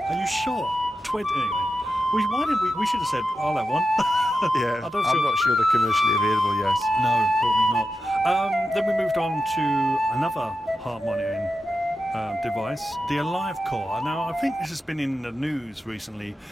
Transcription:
0, 0, Header, 1, 2, 480
1, 0, Start_track
1, 0, Time_signature, 3, 2, 24, 8
1, 0, Key_signature, 0, "minor"
1, 0, Tempo, 615385
1, 2877, Tempo, 623701
1, 6237, Tempo, 657895
1, 8637, Tempo, 628931
1, 11161, End_track
2, 0, Start_track
2, 0, Title_t, "Flute"
2, 0, Program_c, 0, 73
2, 8, Note_on_c, 0, 79, 65
2, 245, Note_off_c, 0, 79, 0
2, 249, Note_on_c, 0, 81, 69
2, 487, Note_on_c, 0, 83, 67
2, 499, Note_off_c, 0, 81, 0
2, 683, Note_off_c, 0, 83, 0
2, 843, Note_on_c, 0, 84, 66
2, 890, Note_off_c, 0, 84, 0
2, 962, Note_on_c, 0, 86, 77
2, 1186, Note_on_c, 0, 83, 68
2, 1197, Note_off_c, 0, 86, 0
2, 1435, Note_off_c, 0, 83, 0
2, 1442, Note_on_c, 0, 84, 77
2, 1800, Note_on_c, 0, 86, 73
2, 1812, Note_off_c, 0, 84, 0
2, 1918, Note_on_c, 0, 88, 77
2, 1930, Note_off_c, 0, 86, 0
2, 2151, Note_off_c, 0, 88, 0
2, 2155, Note_on_c, 0, 83, 72
2, 2391, Note_on_c, 0, 84, 71
2, 2402, Note_off_c, 0, 83, 0
2, 2621, Note_off_c, 0, 84, 0
2, 2626, Note_on_c, 0, 79, 77
2, 2881, Note_on_c, 0, 81, 89
2, 2892, Note_off_c, 0, 79, 0
2, 3112, Note_on_c, 0, 83, 88
2, 3124, Note_off_c, 0, 81, 0
2, 3365, Note_on_c, 0, 84, 91
2, 3377, Note_off_c, 0, 83, 0
2, 3671, Note_off_c, 0, 84, 0
2, 3839, Note_on_c, 0, 86, 96
2, 4205, Note_on_c, 0, 89, 88
2, 4217, Note_off_c, 0, 86, 0
2, 4332, Note_on_c, 0, 88, 97
2, 4344, Note_off_c, 0, 89, 0
2, 4562, Note_off_c, 0, 88, 0
2, 4566, Note_on_c, 0, 86, 92
2, 4793, Note_on_c, 0, 84, 96
2, 4804, Note_off_c, 0, 86, 0
2, 5151, Note_off_c, 0, 84, 0
2, 5155, Note_on_c, 0, 83, 91
2, 5271, Note_off_c, 0, 83, 0
2, 5280, Note_on_c, 0, 81, 96
2, 5754, Note_on_c, 0, 83, 93
2, 5766, Note_off_c, 0, 81, 0
2, 5991, Note_off_c, 0, 83, 0
2, 5996, Note_on_c, 0, 81, 87
2, 6051, Note_off_c, 0, 81, 0
2, 6233, Note_on_c, 0, 79, 82
2, 6581, Note_on_c, 0, 77, 72
2, 6592, Note_off_c, 0, 79, 0
2, 6697, Note_off_c, 0, 77, 0
2, 6701, Note_on_c, 0, 76, 77
2, 7075, Note_on_c, 0, 80, 67
2, 7086, Note_off_c, 0, 76, 0
2, 7177, Note_on_c, 0, 81, 76
2, 7188, Note_off_c, 0, 80, 0
2, 8141, Note_off_c, 0, 81, 0
2, 8145, Note_on_c, 0, 76, 61
2, 8201, Note_off_c, 0, 76, 0
2, 8394, Note_on_c, 0, 74, 58
2, 8631, Note_on_c, 0, 76, 56
2, 8643, Note_off_c, 0, 74, 0
2, 8864, Note_off_c, 0, 76, 0
2, 8869, Note_on_c, 0, 77, 60
2, 9116, Note_off_c, 0, 77, 0
2, 9122, Note_on_c, 0, 79, 57
2, 9364, Note_on_c, 0, 77, 52
2, 9375, Note_off_c, 0, 79, 0
2, 9601, Note_on_c, 0, 76, 55
2, 9613, Note_off_c, 0, 77, 0
2, 9723, Note_off_c, 0, 76, 0
2, 9738, Note_on_c, 0, 80, 48
2, 9841, Note_on_c, 0, 83, 56
2, 9853, Note_off_c, 0, 80, 0
2, 10081, Note_on_c, 0, 81, 58
2, 10092, Note_off_c, 0, 83, 0
2, 10321, Note_off_c, 0, 81, 0
2, 10325, Note_on_c, 0, 79, 60
2, 10558, Note_off_c, 0, 79, 0
2, 10564, Note_on_c, 0, 81, 59
2, 10683, Note_on_c, 0, 83, 53
2, 10695, Note_off_c, 0, 81, 0
2, 10785, Note_off_c, 0, 83, 0
2, 10790, Note_on_c, 0, 81, 56
2, 10896, Note_off_c, 0, 81, 0
2, 10901, Note_on_c, 0, 77, 55
2, 11039, Note_on_c, 0, 79, 65
2, 11050, Note_off_c, 0, 77, 0
2, 11161, Note_off_c, 0, 79, 0
2, 11161, End_track
0, 0, End_of_file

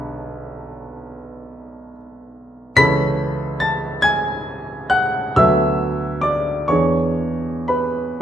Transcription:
0, 0, Header, 1, 2, 480
1, 0, Start_track
1, 0, Key_signature, 3, "major"
1, 0, Tempo, 837989
1, 1600, Time_signature, 12, 3, 24, 8
1, 2568, Tempo, 879765
1, 3528, Tempo, 940439
1, 4008, Tempo, 1039861
1, 4483, End_track
2, 0, Start_track
2, 0, Title_t, "Grand piano"
2, 0, Program_c, 0, 0
2, 0, Control_c, 0, 64, 127
2, 0, Note_on_c, 0, 35, 68
2, 0, Note_on_c, 0, 50, 51
2, 0, Note_on_c, 0, 62, 53
2, 0, Note_on_c, 0, 68, 53
2, 0, Note_on_c, 0, 71, 71
2, 0, Note_on_c, 0, 73, 67
2, 0, Note_on_c, 0, 83, 87
2, 0, Note_on_c, 0, 85, 94
2, 1101, Note_off_c, 0, 71, 0
2, 1121, Note_off_c, 0, 83, 0
2, 1563, Note_off_c, 0, 35, 0
2, 1565, Note_off_c, 0, 50, 0
2, 1568, Note_off_c, 0, 62, 0
2, 1568, Note_off_c, 0, 68, 0
2, 1582, Note_on_c, 0, 37, 66
2, 1585, Note_on_c, 0, 95, 127
2, 1589, Note_on_c, 0, 52, 58
2, 1589, Note_on_c, 0, 83, 97
2, 1595, Note_on_c, 0, 61, 57
2, 1598, Note_on_c, 0, 69, 57
2, 1610, Control_c, 0, 64, 0
2, 1613, Note_off_c, 0, 85, 0
2, 1615, Note_off_c, 0, 73, 0
2, 1714, Control_c, 0, 64, 127
2, 2049, Note_off_c, 0, 83, 0
2, 2063, Note_on_c, 0, 93, 90
2, 2069, Note_off_c, 0, 95, 0
2, 2072, Note_on_c, 0, 81, 64
2, 2301, Note_off_c, 0, 81, 0
2, 2304, Note_on_c, 0, 92, 106
2, 2313, Note_off_c, 0, 93, 0
2, 2315, Note_on_c, 0, 80, 81
2, 2785, Note_off_c, 0, 80, 0
2, 2794, Note_on_c, 0, 90, 100
2, 2799, Note_on_c, 0, 78, 80
2, 2801, Note_off_c, 0, 92, 0
2, 3020, Note_off_c, 0, 37, 0
2, 3023, Note_off_c, 0, 52, 0
2, 3026, Note_off_c, 0, 61, 0
2, 3028, Note_off_c, 0, 69, 0
2, 3028, Note_off_c, 0, 78, 0
2, 3043, Note_off_c, 0, 90, 0
2, 3048, Note_on_c, 0, 38, 67
2, 3048, Note_on_c, 0, 88, 103
2, 3051, Note_on_c, 0, 54, 57
2, 3057, Note_on_c, 0, 76, 81
2, 3058, Note_on_c, 0, 59, 54
2, 3059, Control_c, 0, 64, 0
2, 3062, Note_on_c, 0, 69, 53
2, 3149, Control_c, 0, 64, 127
2, 3509, Note_off_c, 0, 76, 0
2, 3513, Note_on_c, 0, 86, 88
2, 3523, Note_on_c, 0, 74, 69
2, 3526, Note_off_c, 0, 88, 0
2, 3740, Note_off_c, 0, 38, 0
2, 3741, Note_off_c, 0, 54, 0
2, 3743, Note_off_c, 0, 74, 0
2, 3745, Note_off_c, 0, 59, 0
2, 3747, Note_off_c, 0, 69, 0
2, 3751, Note_on_c, 0, 85, 82
2, 3753, Note_on_c, 0, 40, 56
2, 3755, Note_off_c, 0, 86, 0
2, 3759, Note_on_c, 0, 73, 67
2, 3761, Note_on_c, 0, 52, 43
2, 3764, Note_on_c, 0, 62, 42
2, 3769, Note_on_c, 0, 68, 44
2, 3771, Control_c, 0, 64, 0
2, 3878, Control_c, 0, 64, 127
2, 4223, Note_off_c, 0, 73, 0
2, 4237, Note_on_c, 0, 83, 75
2, 4238, Note_off_c, 0, 85, 0
2, 4243, Note_on_c, 0, 71, 58
2, 4465, Note_off_c, 0, 40, 0
2, 4469, Note_off_c, 0, 52, 0
2, 4470, Note_off_c, 0, 62, 0
2, 4470, Note_off_c, 0, 71, 0
2, 4473, Note_off_c, 0, 68, 0
2, 4474, Note_off_c, 0, 83, 0
2, 4483, End_track
0, 0, End_of_file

